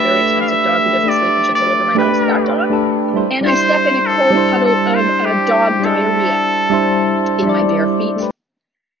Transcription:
0, 0, Header, 1, 3, 480
1, 0, Start_track
1, 0, Tempo, 594059
1, 871, Time_signature, 4, 2, 24, 8
1, 6714, End_track
2, 0, Start_track
2, 0, Title_t, "Muted trumpet"
2, 0, Program_c, 0, 59
2, 0, Note_on_c, 0, 76, 118
2, 324, Note_off_c, 0, 76, 0
2, 329, Note_on_c, 0, 77, 88
2, 391, Note_on_c, 0, 76, 108
2, 403, Note_off_c, 0, 77, 0
2, 879, Note_on_c, 0, 74, 108
2, 891, Note_off_c, 0, 76, 0
2, 1241, Note_off_c, 0, 74, 0
2, 1250, Note_on_c, 0, 74, 105
2, 1574, Note_off_c, 0, 74, 0
2, 1602, Note_on_c, 0, 71, 91
2, 2044, Note_off_c, 0, 71, 0
2, 2801, Note_on_c, 0, 72, 119
2, 3281, Note_on_c, 0, 69, 112
2, 3293, Note_off_c, 0, 72, 0
2, 3756, Note_off_c, 0, 69, 0
2, 3762, Note_on_c, 0, 69, 101
2, 3999, Note_on_c, 0, 72, 112
2, 4011, Note_off_c, 0, 69, 0
2, 4244, Note_on_c, 0, 67, 93
2, 4256, Note_off_c, 0, 72, 0
2, 4723, Note_on_c, 0, 69, 106
2, 4735, Note_off_c, 0, 67, 0
2, 6397, Note_off_c, 0, 69, 0
2, 6714, End_track
3, 0, Start_track
3, 0, Title_t, "Synth keys"
3, 0, Program_c, 1, 88
3, 0, Control_c, 1, 64, 127
3, 0, Note_on_c, 1, 57, 100
3, 0, Note_on_c, 1, 62, 85
3, 0, Note_on_c, 1, 67, 91
3, 0, Note_on_c, 1, 71, 110
3, 827, Note_off_c, 1, 57, 0
3, 835, Note_off_c, 1, 62, 0
3, 835, Note_on_c, 1, 57, 75
3, 843, Note_off_c, 1, 67, 0
3, 853, Note_off_c, 1, 71, 0
3, 855, Note_on_c, 1, 62, 71
3, 870, Note_on_c, 1, 67, 74
3, 889, Note_on_c, 1, 76, 87
3, 1546, Note_off_c, 1, 57, 0
3, 1556, Note_off_c, 1, 62, 0
3, 1563, Note_off_c, 1, 67, 0
3, 1573, Note_off_c, 1, 76, 0
3, 1574, Note_on_c, 1, 57, 101
3, 1584, Note_on_c, 1, 62, 86
3, 1589, Note_on_c, 1, 67, 92
3, 1600, Note_on_c, 1, 71, 106
3, 2035, Note_off_c, 1, 57, 0
3, 2040, Note_off_c, 1, 62, 0
3, 2043, Note_off_c, 1, 67, 0
3, 2048, Note_off_c, 1, 71, 0
3, 2180, Note_on_c, 1, 57, 95
3, 2187, Note_on_c, 1, 62, 83
3, 2198, Note_on_c, 1, 67, 80
3, 2204, Note_on_c, 1, 69, 102
3, 2515, Note_off_c, 1, 57, 0
3, 2519, Note_off_c, 1, 62, 0
3, 2524, Note_off_c, 1, 67, 0
3, 2527, Note_off_c, 1, 69, 0
3, 2535, Note_on_c, 1, 55, 77
3, 2540, Note_on_c, 1, 62, 68
3, 2549, Note_on_c, 1, 64, 67
3, 2558, Note_on_c, 1, 72, 84
3, 2562, Control_c, 1, 64, 0
3, 2611, Note_off_c, 1, 55, 0
3, 2613, Note_off_c, 1, 62, 0
3, 2618, Note_off_c, 1, 64, 0
3, 2622, Note_off_c, 1, 72, 0
3, 2712, Control_c, 1, 64, 127
3, 2755, Note_on_c, 1, 55, 78
3, 2775, Note_on_c, 1, 62, 80
3, 2788, Note_on_c, 1, 64, 78
3, 2804, Note_on_c, 1, 72, 95
3, 3466, Note_off_c, 1, 55, 0
3, 3476, Note_off_c, 1, 62, 0
3, 3476, Note_on_c, 1, 55, 102
3, 3482, Note_off_c, 1, 64, 0
3, 3490, Note_off_c, 1, 72, 0
3, 3496, Note_on_c, 1, 62, 88
3, 3515, Note_on_c, 1, 64, 89
3, 3531, Note_on_c, 1, 72, 105
3, 4666, Note_off_c, 1, 55, 0
3, 4676, Note_off_c, 1, 62, 0
3, 4683, Note_on_c, 1, 55, 84
3, 4686, Note_off_c, 1, 64, 0
3, 4694, Note_off_c, 1, 72, 0
3, 4700, Note_on_c, 1, 62, 77
3, 4715, Note_on_c, 1, 64, 71
3, 4737, Note_on_c, 1, 76, 91
3, 5390, Note_off_c, 1, 55, 0
3, 5398, Note_off_c, 1, 62, 0
3, 5406, Note_off_c, 1, 64, 0
3, 5411, Note_on_c, 1, 55, 100
3, 5417, Note_off_c, 1, 76, 0
3, 5421, Note_on_c, 1, 62, 90
3, 5428, Note_on_c, 1, 64, 92
3, 5441, Note_on_c, 1, 72, 104
3, 5874, Note_off_c, 1, 55, 0
3, 5879, Note_off_c, 1, 62, 0
3, 5882, Note_off_c, 1, 64, 0
3, 5889, Note_off_c, 1, 72, 0
3, 5999, Note_on_c, 1, 55, 97
3, 6020, Note_on_c, 1, 62, 85
3, 6034, Note_on_c, 1, 64, 93
3, 6053, Note_on_c, 1, 74, 104
3, 6585, Note_off_c, 1, 55, 0
3, 6592, Note_on_c, 1, 57, 69
3, 6595, Note_off_c, 1, 62, 0
3, 6603, Note_off_c, 1, 64, 0
3, 6612, Note_off_c, 1, 74, 0
3, 6613, Note_on_c, 1, 62, 63
3, 6625, Note_on_c, 1, 67, 63
3, 6640, Control_c, 1, 64, 0
3, 6645, Note_on_c, 1, 71, 75
3, 6714, Note_off_c, 1, 57, 0
3, 6714, Note_off_c, 1, 62, 0
3, 6714, Note_off_c, 1, 67, 0
3, 6714, Note_off_c, 1, 71, 0
3, 6714, End_track
0, 0, End_of_file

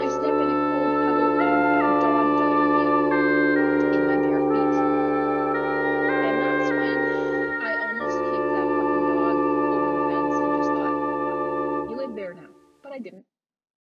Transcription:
0, 0, Header, 1, 6, 480
1, 0, Start_track
1, 0, Key_signature, -1, "minor"
1, 0, Tempo, 790514
1, 129, Time_signature, 4, 2, 24, 8
1, 1091, Tempo, 855920
1, 1571, Tempo, 924499
1, 2531, Tempo, 1034483
1, 3011, Tempo, 1167315
1, 3491, Tempo, 1276596
1, 5927, End_track
2, 0, Start_track
2, 0, Title_t, "Flute"
2, 0, Program_c, 0, 73
2, 0, Note_on_c, 0, 81, 44
2, 107, Note_off_c, 0, 81, 0
2, 138, Note_on_c, 0, 81, 46
2, 1856, Note_off_c, 0, 81, 0
2, 2041, Note_on_c, 0, 79, 43
2, 3767, Note_off_c, 0, 79, 0
2, 3982, Note_on_c, 0, 81, 30
2, 5416, Note_off_c, 0, 81, 0
2, 5927, End_track
3, 0, Start_track
3, 0, Title_t, "Oboe"
3, 0, Program_c, 1, 68
3, 136, Note_on_c, 1, 69, 57
3, 854, Note_on_c, 1, 77, 61
3, 863, Note_off_c, 1, 69, 0
3, 1101, Note_on_c, 1, 74, 66
3, 1109, Note_off_c, 1, 77, 0
3, 1810, Note_on_c, 1, 72, 53
3, 1818, Note_off_c, 1, 74, 0
3, 2039, Note_off_c, 1, 72, 0
3, 2042, Note_on_c, 1, 70, 52
3, 2349, Note_off_c, 1, 70, 0
3, 2533, Note_on_c, 1, 69, 49
3, 2993, Note_off_c, 1, 69, 0
3, 3014, Note_on_c, 1, 70, 46
3, 3241, Note_on_c, 1, 72, 52
3, 3247, Note_off_c, 1, 70, 0
3, 3495, Note_on_c, 1, 70, 42
3, 3501, Note_off_c, 1, 72, 0
3, 3977, Note_off_c, 1, 70, 0
3, 3979, Note_on_c, 1, 74, 36
3, 5413, Note_off_c, 1, 74, 0
3, 5927, End_track
4, 0, Start_track
4, 0, Title_t, "Clarinet"
4, 0, Program_c, 2, 71
4, 0, Note_on_c, 2, 67, 41
4, 433, Note_off_c, 2, 67, 0
4, 610, Note_on_c, 2, 65, 36
4, 2022, Note_off_c, 2, 65, 0
4, 2048, Note_on_c, 2, 67, 42
4, 3769, Note_off_c, 2, 67, 0
4, 3985, Note_on_c, 2, 65, 32
4, 5418, Note_off_c, 2, 65, 0
4, 5927, End_track
5, 0, Start_track
5, 0, Title_t, "French horn"
5, 0, Program_c, 3, 60
5, 0, Note_on_c, 3, 61, 40
5, 128, Note_off_c, 3, 61, 0
5, 131, Note_on_c, 3, 62, 45
5, 3767, Note_off_c, 3, 62, 0
5, 3978, Note_on_c, 3, 62, 35
5, 5412, Note_off_c, 3, 62, 0
5, 5927, End_track
6, 0, Start_track
6, 0, Title_t, "Bassoon"
6, 0, Program_c, 4, 70
6, 0, Note_on_c, 4, 38, 47
6, 108, Note_off_c, 4, 38, 0
6, 136, Note_on_c, 4, 38, 41
6, 3769, Note_off_c, 4, 38, 0
6, 3982, Note_on_c, 4, 38, 31
6, 5415, Note_off_c, 4, 38, 0
6, 5927, End_track
0, 0, End_of_file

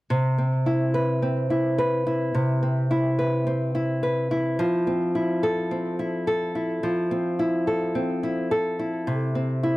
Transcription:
0, 0, Header, 1, 2, 480
1, 0, Start_track
1, 0, Key_signature, 0, "major"
1, 0, Tempo, 560748
1, 86, Time_signature, 4, 2, 24, 8
1, 8357, End_track
2, 0, Start_track
2, 0, Title_t, "Nylon-string guitar"
2, 0, Program_c, 0, 24
2, 86, Note_on_c, 0, 48, 70
2, 328, Note_on_c, 0, 60, 46
2, 567, Note_on_c, 0, 64, 55
2, 806, Note_on_c, 0, 71, 55
2, 1044, Note_off_c, 0, 60, 0
2, 1047, Note_on_c, 0, 60, 52
2, 1283, Note_off_c, 0, 64, 0
2, 1286, Note_on_c, 0, 64, 50
2, 1517, Note_off_c, 0, 71, 0
2, 1527, Note_on_c, 0, 71, 64
2, 1764, Note_off_c, 0, 64, 0
2, 1768, Note_on_c, 0, 64, 54
2, 1997, Note_off_c, 0, 48, 0
2, 2007, Note_on_c, 0, 48, 69
2, 2245, Note_off_c, 0, 60, 0
2, 2248, Note_on_c, 0, 60, 50
2, 2484, Note_off_c, 0, 64, 0
2, 2488, Note_on_c, 0, 64, 55
2, 2717, Note_off_c, 0, 71, 0
2, 2727, Note_on_c, 0, 71, 61
2, 2964, Note_off_c, 0, 60, 0
2, 2967, Note_on_c, 0, 60, 54
2, 3204, Note_off_c, 0, 64, 0
2, 3208, Note_on_c, 0, 64, 56
2, 3438, Note_off_c, 0, 71, 0
2, 3449, Note_on_c, 0, 71, 66
2, 3686, Note_off_c, 0, 64, 0
2, 3689, Note_on_c, 0, 64, 54
2, 3927, Note_off_c, 0, 48, 0
2, 3929, Note_on_c, 0, 53, 73
2, 3981, Note_off_c, 0, 71, 0
2, 4165, Note_off_c, 0, 60, 0
2, 4168, Note_on_c, 0, 60, 52
2, 4405, Note_off_c, 0, 64, 0
2, 4409, Note_on_c, 0, 64, 59
2, 4649, Note_on_c, 0, 69, 61
2, 4885, Note_off_c, 0, 60, 0
2, 4888, Note_on_c, 0, 60, 59
2, 5125, Note_off_c, 0, 64, 0
2, 5129, Note_on_c, 0, 64, 53
2, 5359, Note_off_c, 0, 69, 0
2, 5369, Note_on_c, 0, 69, 67
2, 5605, Note_off_c, 0, 64, 0
2, 5609, Note_on_c, 0, 64, 51
2, 5838, Note_off_c, 0, 53, 0
2, 5848, Note_on_c, 0, 53, 74
2, 6084, Note_off_c, 0, 60, 0
2, 6087, Note_on_c, 0, 60, 55
2, 6324, Note_off_c, 0, 64, 0
2, 6328, Note_on_c, 0, 64, 57
2, 6557, Note_off_c, 0, 69, 0
2, 6568, Note_on_c, 0, 69, 61
2, 6803, Note_off_c, 0, 60, 0
2, 6806, Note_on_c, 0, 60, 58
2, 7044, Note_off_c, 0, 64, 0
2, 7047, Note_on_c, 0, 64, 58
2, 7276, Note_off_c, 0, 69, 0
2, 7287, Note_on_c, 0, 69, 69
2, 7524, Note_off_c, 0, 64, 0
2, 7527, Note_on_c, 0, 64, 57
2, 7765, Note_on_c, 0, 48, 69
2, 7767, Note_off_c, 0, 53, 0
2, 7820, Note_off_c, 0, 69, 0
2, 8002, Note_off_c, 0, 60, 0
2, 8005, Note_on_c, 0, 60, 50
2, 8243, Note_off_c, 0, 64, 0
2, 8246, Note_on_c, 0, 64, 62
2, 8357, Note_off_c, 0, 48, 0
2, 8357, Note_off_c, 0, 60, 0
2, 8357, Note_off_c, 0, 64, 0
2, 8357, End_track
0, 0, End_of_file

